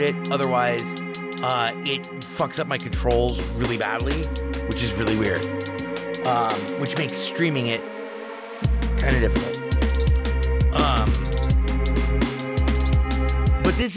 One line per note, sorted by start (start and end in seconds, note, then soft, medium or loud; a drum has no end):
0.00 2.89 F3 medium
0.00 2.89 C4 medium
0.00 2.89 G#4 medium
0.07 closed hi-hat medium
0.25 closed hi-hat medium
0.43 closed hi-hat medium
0.79 closed hi-hat medium
0.97 closed hi-hat medium
1.14 closed hi-hat medium
1.32 closed hi-hat soft
1.38 closed hi-hat medium
1.50 closed hi-hat medium
1.68 closed hi-hat medium
1.86 closed hi-hat medium
2.04 closed hi-hat soft
2.22 closed hi-hat medium
2.39 closed hi-hat medium
2.57 closed hi-hat medium
2.75 closed hi-hat soft
2.80 closed hi-hat medium
2.93 3.63 A#1 loud
2.93 8.60 C4 medium
2.93 8.60 C#4 medium
2.93 8.60 A#4 medium
2.93 closed hi-hat medium
2.93 riser medium
3.11 snare soft
3.11 closed hi-hat medium
3.29 closed hi-hat medium
3.39 snare soft
3.64 snare loud
3.64 closed hi-hat medium
3.82 closed hi-hat medium
4.00 5.27 C2 medium
4.00 closed hi-hat medium
4.11 snare medium
4.18 closed hi-hat soft
4.23 closed hi-hat medium
4.36 closed hi-hat medium
4.54 snare soft
4.54 closed hi-hat medium
4.71 closed hi-hat medium
5.07 snare loud
5.07 closed hi-hat medium
5.25 5.78 G2 medium
5.25 snare medium
5.25 closed hi-hat medium
5.35 snare soft
5.43 closed hi-hat medium
5.61 closed hi-hat soft
5.66 closed hi-hat medium
5.79 6.49 A#1 loud
5.79 closed hi-hat medium
5.96 snare soft
5.96 closed hi-hat medium
6.14 closed hi-hat medium
6.25 snare soft
6.50 snare loud
6.50 closed hi-hat medium
6.68 closed hi-hat medium
6.86 7.21 C2 medium
6.86 closed hi-hat medium
6.96 snare medium
7.04 closed hi-hat soft
7.09 closed hi-hat medium
8.64 9.35 A#1 loud
8.64 13.82 C3 medium
8.64 13.82 C4 medium
8.64 11.47 A#4 medium
8.64 13.82 C5 medium
8.64 kick loud
8.64 closed hi-hat medium
8.82 snare soft
8.82 closed hi-hat medium
9.00 closed hi-hat medium
9.10 snare soft
9.36 snare loud
9.36 closed hi-hat medium
9.54 closed hi-hat medium
9.54 tambourine soft
9.71 11.16 C2 medium
9.71 closed hi-hat medium
9.82 snare medium
9.89 closed hi-hat soft
9.95 closed hi-hat medium
10.00 tambourine medium
10.07 kick loud
10.07 closed hi-hat medium
10.25 snare soft
10.25 closed hi-hat medium
10.25 tambourine soft
10.43 closed hi-hat medium
10.61 kick loud
10.61 closed hi-hat soft
10.79 snare loud
10.79 closed hi-hat medium
10.97 snare medium
10.97 closed hi-hat medium
10.97 tambourine soft
11.07 kick medium
11.07 snare soft
11.14 11.34 G#1 medium
11.14 closed hi-hat medium
11.25 tambourine soft
11.32 11.49 C2 medium
11.32 closed hi-hat soft
11.37 closed hi-hat medium
11.43 tambourine medium
11.50 12.20 A#1 loud
11.50 13.82 G#4 medium
11.50 kick loud
11.50 closed hi-hat medium
11.68 snare soft
11.68 closed hi-hat medium
11.86 closed hi-hat medium
11.96 snare soft
12.21 snare loud
12.21 closed hi-hat medium
12.39 closed hi-hat medium
12.39 tambourine soft
12.57 13.82 C2 medium
12.57 closed hi-hat medium
12.68 snare medium
12.75 closed hi-hat soft
12.80 closed hi-hat medium
12.85 tambourine medium
12.93 kick loud
12.93 closed hi-hat medium
13.11 snare soft
13.11 closed hi-hat medium
13.11 tambourine soft
13.29 closed hi-hat medium
13.46 kick loud
13.46 closed hi-hat soft
13.65 snare loud
13.65 closed hi-hat medium